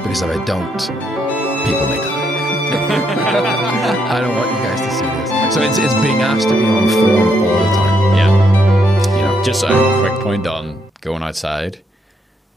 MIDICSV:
0, 0, Header, 1, 5, 480
1, 0, Start_track
1, 0, Key_signature, 0, "major"
1, 0, Tempo, 536673
1, 913, Time_signature, 4, 2, 24, 8
1, 7152, Tempo, 564440
1, 9617, End_track
2, 0, Start_track
2, 0, Title_t, "Violin"
2, 0, Program_c, 0, 40
2, 0, Note_on_c, 0, 84, 97
2, 415, Note_off_c, 0, 84, 0
2, 898, Note_on_c, 0, 81, 99
2, 970, Note_off_c, 0, 81, 0
2, 1149, Note_on_c, 0, 88, 126
2, 1868, Note_on_c, 0, 86, 127
2, 1882, Note_off_c, 0, 88, 0
2, 2586, Note_on_c, 0, 84, 114
2, 2599, Note_off_c, 0, 86, 0
2, 2817, Note_off_c, 0, 84, 0
2, 2822, Note_on_c, 0, 79, 118
2, 3052, Note_off_c, 0, 79, 0
2, 3058, Note_on_c, 0, 86, 123
2, 3282, Note_off_c, 0, 86, 0
2, 3287, Note_on_c, 0, 84, 114
2, 3358, Note_off_c, 0, 84, 0
2, 3521, Note_on_c, 0, 83, 113
2, 3592, Note_off_c, 0, 83, 0
2, 3769, Note_on_c, 0, 84, 124
2, 4248, Note_off_c, 0, 84, 0
2, 4255, Note_on_c, 0, 76, 111
2, 4327, Note_off_c, 0, 76, 0
2, 4501, Note_on_c, 0, 79, 112
2, 4573, Note_off_c, 0, 79, 0
2, 4738, Note_on_c, 0, 81, 127
2, 4972, Note_off_c, 0, 81, 0
2, 4979, Note_on_c, 0, 88, 127
2, 5449, Note_on_c, 0, 84, 114
2, 5462, Note_off_c, 0, 88, 0
2, 5685, Note_off_c, 0, 84, 0
2, 5691, Note_on_c, 0, 86, 127
2, 6411, Note_on_c, 0, 84, 124
2, 6425, Note_off_c, 0, 86, 0
2, 6657, Note_off_c, 0, 84, 0
2, 6663, Note_on_c, 0, 83, 124
2, 7369, Note_off_c, 0, 83, 0
2, 7386, Note_on_c, 0, 81, 98
2, 7454, Note_off_c, 0, 81, 0
2, 7614, Note_on_c, 0, 79, 110
2, 7682, Note_off_c, 0, 79, 0
2, 7861, Note_on_c, 0, 81, 105
2, 8093, Note_off_c, 0, 81, 0
2, 8098, Note_on_c, 0, 83, 101
2, 8583, Note_off_c, 0, 83, 0
2, 8595, Note_on_c, 0, 88, 105
2, 8861, Note_off_c, 0, 88, 0
2, 9617, End_track
3, 0, Start_track
3, 0, Title_t, "Violin"
3, 0, Program_c, 1, 40
3, 0, Note_on_c, 1, 67, 56
3, 880, Note_off_c, 1, 67, 0
3, 908, Note_on_c, 1, 69, 68
3, 1034, Note_on_c, 1, 73, 64
3, 1048, Note_off_c, 1, 69, 0
3, 1148, Note_on_c, 1, 69, 63
3, 1162, Note_off_c, 1, 73, 0
3, 1292, Note_on_c, 1, 73, 67
3, 1305, Note_off_c, 1, 69, 0
3, 1395, Note_off_c, 1, 73, 0
3, 1401, Note_on_c, 1, 69, 71
3, 1532, Note_on_c, 1, 73, 68
3, 1545, Note_off_c, 1, 69, 0
3, 1638, Note_on_c, 1, 69, 64
3, 1652, Note_off_c, 1, 73, 0
3, 1751, Note_on_c, 1, 73, 63
3, 1765, Note_off_c, 1, 69, 0
3, 1867, Note_off_c, 1, 73, 0
3, 1873, Note_on_c, 1, 69, 72
3, 1984, Note_on_c, 1, 74, 69
3, 1998, Note_off_c, 1, 69, 0
3, 2105, Note_on_c, 1, 69, 71
3, 2118, Note_off_c, 1, 74, 0
3, 2232, Note_on_c, 1, 74, 64
3, 2245, Note_off_c, 1, 69, 0
3, 2330, Note_off_c, 1, 74, 0
3, 2335, Note_on_c, 1, 69, 76
3, 2461, Note_on_c, 1, 74, 67
3, 2474, Note_off_c, 1, 69, 0
3, 2572, Note_on_c, 1, 69, 73
3, 2585, Note_off_c, 1, 74, 0
3, 2701, Note_on_c, 1, 74, 74
3, 2715, Note_off_c, 1, 69, 0
3, 2820, Note_off_c, 1, 74, 0
3, 2825, Note_on_c, 1, 67, 79
3, 2948, Note_on_c, 1, 71, 72
3, 2962, Note_off_c, 1, 67, 0
3, 3072, Note_on_c, 1, 67, 78
3, 3085, Note_off_c, 1, 71, 0
3, 3196, Note_on_c, 1, 71, 71
3, 3210, Note_off_c, 1, 67, 0
3, 3293, Note_off_c, 1, 71, 0
3, 3299, Note_on_c, 1, 67, 78
3, 3424, Note_on_c, 1, 71, 72
3, 3437, Note_off_c, 1, 67, 0
3, 3541, Note_on_c, 1, 67, 71
3, 3555, Note_off_c, 1, 71, 0
3, 3675, Note_on_c, 1, 71, 67
3, 3689, Note_off_c, 1, 67, 0
3, 3783, Note_off_c, 1, 71, 0
3, 3788, Note_on_c, 1, 67, 77
3, 3913, Note_on_c, 1, 72, 78
3, 3927, Note_off_c, 1, 67, 0
3, 4025, Note_on_c, 1, 67, 73
3, 4039, Note_off_c, 1, 72, 0
3, 4159, Note_on_c, 1, 72, 69
3, 4173, Note_off_c, 1, 67, 0
3, 4271, Note_off_c, 1, 72, 0
3, 4276, Note_on_c, 1, 67, 83
3, 4388, Note_on_c, 1, 72, 74
3, 4401, Note_off_c, 1, 67, 0
3, 4508, Note_on_c, 1, 67, 72
3, 4521, Note_off_c, 1, 72, 0
3, 4637, Note_on_c, 1, 72, 76
3, 4650, Note_off_c, 1, 67, 0
3, 4741, Note_off_c, 1, 72, 0
3, 4746, Note_on_c, 1, 72, 83
3, 4866, Note_on_c, 1, 69, 73
3, 4880, Note_off_c, 1, 72, 0
3, 4988, Note_on_c, 1, 72, 75
3, 5001, Note_off_c, 1, 69, 0
3, 5086, Note_on_c, 1, 69, 74
3, 5099, Note_off_c, 1, 72, 0
3, 5206, Note_off_c, 1, 69, 0
3, 5211, Note_on_c, 1, 72, 82
3, 5337, Note_on_c, 1, 69, 74
3, 5351, Note_off_c, 1, 72, 0
3, 5453, Note_on_c, 1, 72, 76
3, 5467, Note_off_c, 1, 69, 0
3, 5575, Note_on_c, 1, 69, 69
3, 5589, Note_off_c, 1, 72, 0
3, 5681, Note_off_c, 1, 69, 0
3, 5687, Note_on_c, 1, 72, 77
3, 5809, Note_on_c, 1, 74, 72
3, 5823, Note_off_c, 1, 72, 0
3, 5928, Note_on_c, 1, 72, 79
3, 5941, Note_off_c, 1, 74, 0
3, 6046, Note_on_c, 1, 74, 70
3, 6060, Note_off_c, 1, 72, 0
3, 6158, Note_off_c, 1, 74, 0
3, 6164, Note_on_c, 1, 72, 81
3, 6294, Note_on_c, 1, 74, 77
3, 6307, Note_off_c, 1, 72, 0
3, 6410, Note_on_c, 1, 72, 73
3, 6424, Note_off_c, 1, 74, 0
3, 6532, Note_on_c, 1, 74, 77
3, 6546, Note_off_c, 1, 72, 0
3, 6643, Note_off_c, 1, 74, 0
3, 6648, Note_on_c, 1, 72, 85
3, 6773, Note_on_c, 1, 76, 72
3, 6786, Note_off_c, 1, 72, 0
3, 6898, Note_on_c, 1, 72, 75
3, 6911, Note_off_c, 1, 76, 0
3, 7027, Note_on_c, 1, 76, 73
3, 7041, Note_off_c, 1, 72, 0
3, 7138, Note_off_c, 1, 76, 0
3, 7144, Note_on_c, 1, 72, 73
3, 7262, Note_on_c, 1, 76, 71
3, 7274, Note_off_c, 1, 72, 0
3, 7389, Note_on_c, 1, 72, 68
3, 7402, Note_off_c, 1, 76, 0
3, 7497, Note_on_c, 1, 76, 65
3, 7510, Note_off_c, 1, 72, 0
3, 7615, Note_off_c, 1, 76, 0
3, 7620, Note_on_c, 1, 74, 69
3, 7730, Note_on_c, 1, 71, 69
3, 7743, Note_off_c, 1, 74, 0
3, 7856, Note_on_c, 1, 74, 71
3, 7868, Note_off_c, 1, 71, 0
3, 7984, Note_on_c, 1, 71, 64
3, 7997, Note_off_c, 1, 74, 0
3, 8091, Note_off_c, 1, 71, 0
3, 8096, Note_on_c, 1, 74, 69
3, 8225, Note_on_c, 1, 71, 65
3, 8238, Note_off_c, 1, 74, 0
3, 8351, Note_on_c, 1, 74, 63
3, 8364, Note_off_c, 1, 71, 0
3, 8476, Note_on_c, 1, 71, 62
3, 8488, Note_off_c, 1, 74, 0
3, 8591, Note_off_c, 1, 71, 0
3, 8596, Note_on_c, 1, 72, 94
3, 8862, Note_off_c, 1, 72, 0
3, 9617, End_track
4, 0, Start_track
4, 0, Title_t, "Viola"
4, 0, Program_c, 2, 41
4, 70, Note_on_c, 2, 60, 61
4, 118, Note_off_c, 2, 60, 0
4, 192, Note_on_c, 2, 64, 58
4, 239, Note_off_c, 2, 64, 0
4, 313, Note_on_c, 2, 55, 88
4, 360, Note_off_c, 2, 55, 0
4, 538, Note_on_c, 2, 64, 73
4, 588, Note_off_c, 2, 64, 0
4, 657, Note_on_c, 2, 55, 83
4, 708, Note_off_c, 2, 55, 0
4, 789, Note_on_c, 2, 60, 71
4, 838, Note_off_c, 2, 60, 0
4, 910, Note_on_c, 2, 64, 71
4, 1042, Note_on_c, 2, 67, 65
4, 1055, Note_off_c, 2, 64, 0
4, 1164, Note_on_c, 2, 64, 73
4, 1177, Note_off_c, 2, 67, 0
4, 1287, Note_on_c, 2, 67, 64
4, 1300, Note_off_c, 2, 64, 0
4, 1403, Note_off_c, 2, 67, 0
4, 1408, Note_on_c, 2, 64, 72
4, 1522, Note_on_c, 2, 67, 65
4, 1535, Note_off_c, 2, 64, 0
4, 1632, Note_on_c, 2, 64, 69
4, 1645, Note_off_c, 2, 67, 0
4, 1756, Note_on_c, 2, 67, 67
4, 1770, Note_off_c, 2, 64, 0
4, 1869, Note_off_c, 2, 67, 0
4, 1874, Note_on_c, 2, 62, 74
4, 1993, Note_on_c, 2, 65, 67
4, 2006, Note_off_c, 2, 62, 0
4, 2109, Note_on_c, 2, 62, 72
4, 2122, Note_off_c, 2, 65, 0
4, 2228, Note_on_c, 2, 65, 69
4, 2242, Note_off_c, 2, 62, 0
4, 2338, Note_off_c, 2, 65, 0
4, 2344, Note_on_c, 2, 62, 68
4, 2472, Note_on_c, 2, 65, 74
4, 2485, Note_off_c, 2, 62, 0
4, 2598, Note_on_c, 2, 62, 71
4, 2611, Note_off_c, 2, 65, 0
4, 2718, Note_on_c, 2, 65, 69
4, 2731, Note_off_c, 2, 62, 0
4, 2820, Note_off_c, 2, 65, 0
4, 2825, Note_on_c, 2, 62, 84
4, 2950, Note_on_c, 2, 65, 73
4, 2963, Note_off_c, 2, 62, 0
4, 3076, Note_on_c, 2, 62, 77
4, 3090, Note_off_c, 2, 65, 0
4, 3196, Note_on_c, 2, 65, 72
4, 3210, Note_off_c, 2, 62, 0
4, 3310, Note_off_c, 2, 65, 0
4, 3315, Note_on_c, 2, 62, 72
4, 3427, Note_on_c, 2, 65, 66
4, 3441, Note_off_c, 2, 62, 0
4, 3548, Note_on_c, 2, 62, 71
4, 3561, Note_off_c, 2, 65, 0
4, 3669, Note_on_c, 2, 65, 73
4, 3683, Note_off_c, 2, 62, 0
4, 3785, Note_off_c, 2, 65, 0
4, 3791, Note_on_c, 2, 60, 87
4, 3909, Note_on_c, 2, 64, 74
4, 3922, Note_off_c, 2, 60, 0
4, 4028, Note_on_c, 2, 60, 76
4, 4041, Note_off_c, 2, 64, 0
4, 4150, Note_on_c, 2, 64, 74
4, 4163, Note_off_c, 2, 60, 0
4, 4265, Note_off_c, 2, 64, 0
4, 4270, Note_on_c, 2, 60, 76
4, 4384, Note_on_c, 2, 64, 80
4, 4397, Note_off_c, 2, 60, 0
4, 4492, Note_on_c, 2, 60, 76
4, 4505, Note_off_c, 2, 64, 0
4, 4614, Note_on_c, 2, 64, 73
4, 4628, Note_off_c, 2, 60, 0
4, 4732, Note_off_c, 2, 64, 0
4, 4738, Note_on_c, 2, 60, 86
4, 4850, Note_on_c, 2, 64, 77
4, 4863, Note_off_c, 2, 60, 0
4, 4973, Note_on_c, 2, 60, 79
4, 4986, Note_off_c, 2, 64, 0
4, 5095, Note_on_c, 2, 64, 71
4, 5109, Note_off_c, 2, 60, 0
4, 5211, Note_off_c, 2, 64, 0
4, 5217, Note_on_c, 2, 60, 79
4, 5337, Note_on_c, 2, 64, 70
4, 5350, Note_off_c, 2, 60, 0
4, 5452, Note_on_c, 2, 60, 75
4, 5466, Note_off_c, 2, 64, 0
4, 5575, Note_on_c, 2, 64, 73
4, 5589, Note_off_c, 2, 60, 0
4, 5688, Note_off_c, 2, 64, 0
4, 5693, Note_on_c, 2, 69, 86
4, 5818, Note_on_c, 2, 66, 74
4, 5832, Note_off_c, 2, 69, 0
4, 5937, Note_on_c, 2, 69, 80
4, 5950, Note_off_c, 2, 66, 0
4, 6053, Note_on_c, 2, 66, 70
4, 6066, Note_off_c, 2, 69, 0
4, 6163, Note_off_c, 2, 66, 0
4, 6168, Note_on_c, 2, 69, 78
4, 6305, Note_on_c, 2, 66, 77
4, 6319, Note_off_c, 2, 69, 0
4, 6425, Note_on_c, 2, 69, 72
4, 6438, Note_off_c, 2, 66, 0
4, 6546, Note_on_c, 2, 66, 72
4, 6559, Note_off_c, 2, 69, 0
4, 6666, Note_off_c, 2, 66, 0
4, 6670, Note_on_c, 2, 67, 81
4, 6797, Note_on_c, 2, 64, 74
4, 6810, Note_off_c, 2, 67, 0
4, 6915, Note_on_c, 2, 67, 75
4, 6928, Note_off_c, 2, 64, 0
4, 7024, Note_on_c, 2, 64, 69
4, 7038, Note_off_c, 2, 67, 0
4, 7136, Note_off_c, 2, 64, 0
4, 7142, Note_on_c, 2, 67, 69
4, 7258, Note_on_c, 2, 64, 66
4, 7270, Note_off_c, 2, 67, 0
4, 7369, Note_on_c, 2, 67, 71
4, 7382, Note_off_c, 2, 64, 0
4, 7491, Note_on_c, 2, 64, 69
4, 7503, Note_off_c, 2, 67, 0
4, 7602, Note_off_c, 2, 64, 0
4, 7607, Note_on_c, 2, 67, 74
4, 7725, Note_on_c, 2, 65, 67
4, 7738, Note_off_c, 2, 67, 0
4, 7850, Note_on_c, 2, 67, 68
4, 7863, Note_off_c, 2, 65, 0
4, 7971, Note_on_c, 2, 65, 63
4, 7984, Note_off_c, 2, 67, 0
4, 8083, Note_off_c, 2, 65, 0
4, 8089, Note_on_c, 2, 67, 66
4, 8209, Note_on_c, 2, 65, 71
4, 8222, Note_off_c, 2, 67, 0
4, 8330, Note_on_c, 2, 67, 68
4, 8343, Note_off_c, 2, 65, 0
4, 8461, Note_on_c, 2, 65, 62
4, 8473, Note_off_c, 2, 67, 0
4, 8577, Note_off_c, 2, 65, 0
4, 8582, Note_on_c, 2, 67, 100
4, 8854, Note_off_c, 2, 67, 0
4, 9617, End_track
5, 0, Start_track
5, 0, Title_t, "Cello"
5, 0, Program_c, 3, 42
5, 70, Note_on_c, 3, 48, 59
5, 118, Note_off_c, 3, 48, 0
5, 193, Note_on_c, 3, 48, 61
5, 240, Note_off_c, 3, 48, 0
5, 316, Note_on_c, 3, 48, 76
5, 362, Note_off_c, 3, 48, 0
5, 555, Note_on_c, 3, 48, 60
5, 602, Note_off_c, 3, 48, 0
5, 675, Note_on_c, 3, 48, 84
5, 723, Note_off_c, 3, 48, 0
5, 799, Note_on_c, 3, 48, 67
5, 846, Note_off_c, 3, 48, 0
5, 926, Note_on_c, 3, 49, 74
5, 1851, Note_off_c, 3, 49, 0
5, 1879, Note_on_c, 3, 50, 82
5, 2816, Note_off_c, 3, 50, 0
5, 2834, Note_on_c, 3, 47, 84
5, 3768, Note_off_c, 3, 47, 0
5, 3785, Note_on_c, 3, 48, 90
5, 4742, Note_on_c, 3, 45, 97
5, 4755, Note_off_c, 3, 48, 0
5, 6663, Note_on_c, 3, 43, 97
5, 6676, Note_off_c, 3, 45, 0
5, 8412, Note_off_c, 3, 43, 0
5, 8591, Note_on_c, 3, 48, 105
5, 8859, Note_off_c, 3, 48, 0
5, 9617, End_track
0, 0, End_of_file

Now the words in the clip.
because if I don't, people may die. I don't want you guys to see this. So it's it's being asked to be on form all the time. Yeah. You know. Just a quick point on going outside.